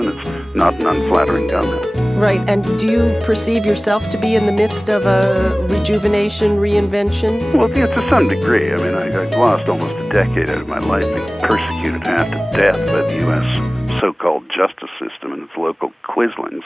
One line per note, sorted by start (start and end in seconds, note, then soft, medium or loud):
0.00 0.71 C#2 medium
0.00 0.11 C#3 medium
0.00 0.11 E3 medium
0.00 0.12 G#3 medium
0.00 0.11 B3 medium
0.00 0.12 C#4 medium
0.00 0.12 E4 medium
0.00 0.12 G#4 medium
0.00 0.62 G#4 medium
0.24 0.35 C#3 medium
0.24 0.35 E3 medium
0.24 0.36 G#3 medium
0.24 0.35 B3 medium
0.24 0.35 C#4 medium
0.24 0.36 E4 medium
0.24 0.35 G#4 medium
0.58 0.69 C#3 medium
0.58 0.69 E3 medium
0.58 0.69 G#3 medium
0.58 0.70 B3 medium
0.58 0.70 C#4 medium
0.58 0.70 E4 medium
0.58 0.79 F#4 medium
0.58 0.70 G#4 medium
0.80 1.14 A4 medium
0.91 1.73 C#2 medium
0.91 1.13 C#3 medium
0.91 1.13 E3 medium
0.91 1.13 F#3 medium
0.91 1.13 A3 medium
0.91 1.13 C#4 medium
0.91 1.14 E4 medium
0.91 1.13 F#4 medium
0.91 1.14 A4 medium
1.14 1.48 B4 medium
1.26 1.37 C#3 medium
1.26 1.38 E3 medium
1.26 1.38 F#3 medium
1.26 1.38 A3 medium
1.26 1.38 C#4 medium
1.26 1.38 E4 medium
1.26 1.38 F#4 medium
1.26 1.38 A4 medium
1.49 1.62 C#5 medium
1.61 1.72 C#3 medium
1.61 1.72 E3 medium
1.61 1.72 F#3 medium
1.61 1.72 A3 medium
1.61 1.72 C#4 medium
1.61 1.73 E4 medium
1.61 1.72 F#4 medium
1.61 1.73 A4 medium
1.61 1.83 B4 medium
1.83 1.88 A4 medium
1.94 2.76 B1 medium
1.94 2.15 B2 medium
1.94 2.15 F#3 medium
1.94 2.15 A3 medium
1.94 2.16 D#4 medium
1.94 2.16 F#4 medium
1.94 2.66 F#4 medium
1.94 2.16 B4 medium
2.28 2.39 B2 medium
2.28 2.39 F#3 medium
2.28 2.40 A3 medium
2.28 2.40 D#4 medium
2.28 2.40 F#4 medium
2.28 2.41 B4 medium
2.63 2.74 B2 medium
2.63 2.74 F#3 medium
2.63 2.74 A3 medium
2.63 2.74 D#4 medium
2.63 2.75 F#4 medium
2.63 2.86 A4 medium
2.63 2.75 B4 medium
2.88 3.20 C#5 medium
2.96 3.78 E2 medium
2.96 3.18 E3 medium
2.96 3.18 G#3 medium
2.96 3.19 B3 medium
2.96 3.18 D#4 medium
2.96 3.19 G#4 medium
3.20 3.51 D#5 medium
3.31 3.42 E3 medium
3.31 3.42 G#3 medium
3.31 3.42 B3 medium
3.31 3.43 D#4 medium
3.31 3.43 G#4 medium
3.55 3.66 E5 medium
3.65 3.76 E3 medium
3.65 3.77 G#3 medium
3.65 3.77 B3 medium
3.65 3.77 D#4 medium
3.65 3.77 G#4 medium
3.65 3.73 C#5 medium
3.88 4.21 E5 medium
3.99 4.81 F#2 medium
3.99 4.21 C#3 medium
3.99 4.21 E3 medium
3.99 4.20 F#3 medium
3.99 4.21 A#3 medium
3.99 4.21 C#4 medium
3.99 4.21 E4 medium
3.99 4.21 F#4 medium
3.99 4.21 A#4 medium
4.23 4.53 F#5 medium
4.34 4.45 C#3 medium
4.34 4.45 E3 medium
4.34 4.45 F#3 medium
4.34 4.46 A#3 medium
4.34 4.45 C#4 medium
4.34 4.45 E4 medium
4.34 4.46 F#4 medium
4.34 4.45 A#4 medium
4.57 4.68 G#5 medium
4.68 4.79 C#3 medium
4.68 4.79 E3 medium
4.68 4.79 F#3 medium
4.68 4.79 A#3 medium
4.68 4.80 C#4 medium
4.68 4.79 E4 loud
4.68 4.80 F#4 medium
4.68 4.76 G#4 medium
4.68 4.79 A#4 medium
4.90 5.22 B4 medium
5.01 5.29 B1 medium
5.01 5.22 B2 medium
5.01 5.22 F#3 medium
5.01 5.22 A3 medium
5.01 5.23 D#4 medium
5.01 5.23 F#4 medium
5.01 5.23 B4 medium
5.22 5.71 C#5 medium
5.34 5.65 C#2 medium
5.34 5.46 B2 medium
5.34 5.46 F#3 medium
5.34 5.46 A3 medium
5.34 5.47 D#4 medium
5.34 5.47 F#4 medium
5.34 5.47 B4 loud
5.69 5.99 D#2 loud
5.69 5.80 B2 medium
5.69 5.80 F#3 medium
5.69 5.80 A3 medium
5.69 5.81 D#4 medium
5.69 5.81 F#4 medium
5.69 5.81 B4 medium
5.69 5.93 D#5 medium
5.93 6.74 E5 loud
6.04 6.86 E2 loud
6.04 6.24 E3 medium
6.04 6.25 G#3 medium
6.04 6.24 B3 medium
6.04 6.25 C#4 medium
6.04 6.25 G#4 medium
6.04 6.26 B4 medium
6.38 6.49 E3 medium
6.38 6.50 G#3 medium
6.38 6.50 B3 medium
6.38 6.49 C#4 medium
6.38 6.49 G#4 medium
6.38 6.50 B4 medium
6.71 6.82 E3 medium
6.71 6.83 G#3 medium
6.71 6.83 B3 medium
6.71 6.83 C#4 medium
6.71 6.84 G#4 loud
6.71 6.84 B4 loud
7.05 7.33 E2 medium
7.05 7.27 E3 soft
7.05 7.28 G#3 medium
7.05 7.27 B3 medium
7.05 7.27 C#4 medium
7.05 7.27 G#4 medium
7.05 7.28 B4 medium
7.28 7.72 B4 medium
7.40 7.69 D#2 medium
7.40 7.51 E3 medium
7.40 7.51 G#3 medium
7.40 7.51 B3 medium
7.40 7.52 C#4 medium
7.40 7.52 G#4 medium
7.40 7.52 B4 medium
7.61 7.73 B3 soft
7.61 7.74 C#4 soft
7.61 7.74 G#4 medium
7.74 8.03 E2 medium
7.74 7.85 E3 medium
7.74 7.85 G#3 medium
7.74 7.85 B3 medium
7.74 7.86 C#4 medium
7.74 7.86 G#4 medium
7.74 7.86 B4 medium
7.74 7.95 C#5 medium
7.96 8.09 B3 soft
7.96 8.08 C#4 soft
7.96 8.08 G#4 medium
7.96 8.28 B4 medium
8.07 8.90 F#2 medium
8.07 8.29 C#3 medium
8.07 8.29 E3 medium
8.07 8.29 F#3 medium
8.07 8.30 A3 medium
8.07 8.30 C#4 medium
8.07 8.29 E4 medium
8.07 8.30 F#4 medium
8.07 8.30 A4 medium
8.30 8.61 A4 medium
8.41 8.53 C#3 medium
8.41 8.53 E3 medium
8.41 8.53 F#3 medium
8.41 8.53 A3 medium
8.41 8.53 C#4 medium
8.41 8.54 E4 medium
8.41 8.54 F#4 medium
8.41 8.54 A4 medium
8.63 8.77 A3 soft
8.63 8.77 C#4 medium
8.63 8.76 F#4 medium
8.77 8.88 C#3 medium
8.77 8.88 E3 medium
8.77 8.88 F#3 medium
8.77 8.88 A3 medium
8.77 8.88 C#4 medium
8.77 8.89 E4 loud
8.77 8.88 F#4 medium
8.77 8.89 A4 medium
8.77 9.29 C#5 medium
8.98 9.12 A3 medium
8.98 9.11 C#4 medium
8.98 9.11 F#4 medium
9.10 9.92 A1 medium
9.10 9.32 C#3 medium
9.10 9.32 E3 medium
9.10 9.33 F#3 medium
9.10 9.33 A3 medium
9.10 9.32 C#4 medium
9.10 9.33 E4 medium
9.10 9.33 F#4 medium
9.32 9.45 D#5 medium
9.45 9.56 C#3 medium
9.45 9.56 E3 medium
9.45 9.56 F#3 medium
9.45 9.56 A3 medium
9.45 9.56 C#4 medium
9.45 9.57 E4 medium
9.45 9.57 F#4 medium
9.45 9.77 C#5 medium
9.66 9.78 A3 soft
9.66 9.79 C#4 medium
9.66 9.79 F#4 medium
9.79 9.90 C#3 medium
9.79 9.90 E3 medium
9.79 9.91 F#3 medium
9.79 9.90 A3 medium
9.79 9.90 C#4 medium
9.79 9.91 E4 medium
9.79 9.90 F#4 medium
9.79 10.12 B4 medium
9.98 10.12 A3 soft
9.98 10.12 C#4 medium
9.98 10.12 F#4 medium
10.12 10.40 B1 medium
10.12 10.33 B2 medium
10.12 10.34 F#3 medium
10.12 10.34 A3 medium
10.12 10.34 D#4 medium
10.12 10.34 F#4 medium
10.12 10.35 B4 medium
10.46 10.76 C#2 medium
10.46 10.57 B2 medium
10.46 10.58 F#3 medium
10.46 10.58 A3 medium
10.46 10.58 D#4 medium
10.46 10.58 F#4 medium
10.46 10.59 B4 medium
10.67 10.79 A3 soft
10.67 10.79 D#4 soft
10.67 10.79 F#4 medium
10.80 11.10 D#2 medium
10.80 10.92 B2 medium
10.80 10.91 F#3 medium
10.80 10.92 A3 medium
10.80 10.92 D#4 medium
10.80 10.92 F#4 medium
10.80 11.02 A4 medium
10.80 10.93 B4 medium
10.99 11.13 A3 soft
10.99 11.13 D#4 soft
10.99 11.14 F#4 medium
10.99 11.17 C#5 medium
11.14 11.96 E2 medium
11.14 11.35 E3 medium
11.14 11.37 G#3 medium
11.14 11.35 B3 medium
11.14 11.35 D#4 medium
11.14 11.36 G#4 medium
11.14 11.27 B4 medium
11.27 11.38 D#5 medium
11.39 11.50 F#5 medium
11.49 11.60 E3 medium
11.49 11.61 G#3 medium
11.49 11.60 B3 medium
11.49 11.60 D#4 medium
11.49 11.60 G#4 medium
11.49 11.71 B5 loud
11.68 11.81 B3 soft
11.68 11.81 D#4 soft
11.68 11.81 G#4 medium
11.68 11.83 A5 medium
11.82 11.94 E3 medium
11.82 11.95 G#3 medium
11.82 11.94 B3 medium
11.82 11.94 D#4 medium
11.82 11.94 G#4 medium
11.82 12.04 G#5 medium
12.03 12.16 B3 medium
12.03 12.17 D#4 soft
12.03 12.16 G#4 medium
12.03 12.17 F#5 medium
12.16 12.44 A1 medium
12.16 12.38 C#3 medium
12.16 12.38 E3 medium
12.16 12.39 G#3 medium
12.16 12.38 A3 medium
12.16 12.38 C#4 medium
12.16 12.40 E4 medium
12.16 12.38 G#4 medium
12.16 12.39 A4 medium
12.16 12.40 E5 medium
12.40 12.52 D#5 medium
12.51 12.80 G#1 medium
12.51 12.63 C#3 medium
12.51 12.63 E3 medium
12.51 12.63 G#3 medium
12.51 12.63 A3 medium
12.51 12.63 C#4 medium
12.51 12.64 E4 medium
12.51 12.63 G#4 medium
12.51 12.64 A4 medium
12.51 12.73 C#5 medium
12.72 12.85 A3 soft
12.72 12.85 C#4 soft
12.72 12.85 G#4 medium
12.72 12.88 B4 medium
12.85 13.14 A1 medium
12.85 12.96 C#3 medium
12.85 12.97 E3 medium
12.85 12.97 G#3 medium
12.85 12.97 A3 medium
12.85 12.97 C#4 medium
12.85 12.97 E4 medium
12.85 12.97 G#4 medium
12.85 12.98 A4 loud
12.85 13.07 C#5 medium
13.06 13.19 A3 soft
13.06 13.20 C#4 medium
13.06 13.19 G#4 medium
13.06 13.23 D5 medium
13.19 14.00 B1 medium
13.19 13.41 B2 medium
13.19 13.41 F#3 medium
13.19 13.41 A3 medium
13.19 13.41 D#4 medium
13.19 13.41 F#4 medium
13.19 13.41 B4 medium
13.19 14.00 D#5 medium
13.53 13.65 B2 medium
13.53 13.65 F#3 medium
13.53 13.65 A3 medium
13.53 13.66 D#4 medium
13.53 13.65 F#4 medium
13.53 13.65 B4 medium
13.75 13.88 A3 medium
13.75 13.88 D#4 soft
13.75 13.88 F#4 medium
13.88 13.99 B2 medium
13.88 13.99 F#3 medium
13.88 13.99 A3 medium
13.88 13.99 D#4 medium
13.88 14.00 F#4 medium
13.88 14.00 B4 medium